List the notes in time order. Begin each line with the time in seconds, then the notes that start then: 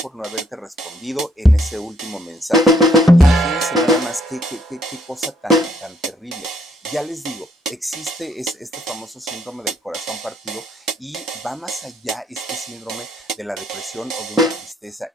0.24 open hi-hat
0.37 closed hi-hat
0.78 open hi-hat
1.19 closed hi-hat
1.46 kick
1.58 open hi-hat
1.99 open hi-hat
2.53 snare
2.66 snare
2.81 snare
2.94 snare
3.08 mid tom
3.21 kick, crash
3.61 closed hi-hat
3.75 snare
3.88 snare, open hi-hat
4.02 open hi-hat
4.42 open hi-hat
4.82 open hi-hat
5.23 closed hi-hat
5.50 snare, open hi-hat
5.64 open hi-hat
6.04 closed hi-hat
6.31 open hi-hat
6.44 open hi-hat
6.85 open hi-hat
7.25 open hi-hat
7.66 closed hi-hat
7.92 open hi-hat
8.06 open hi-hat
8.47 closed hi-hat
8.73 open hi-hat
8.87 open hi-hat
9.27 open hi-hat
9.67 closed hi-hat
9.94 open hi-hat
10.07 open hi-hat
10.47 open hi-hat
10.88 closed hi-hat
11.14 open hi-hat
11.27 open hi-hat
11.68 open hi-hat
12.09 closed hi-hat
12.36 open hi-hat
12.49 open hi-hat
12.89 open hi-hat
13.29 closed hi-hat
13.56 open hi-hat
13.69 open hi-hat
14.10 open hi-hat
14.37 snare
14.50 open hi-hat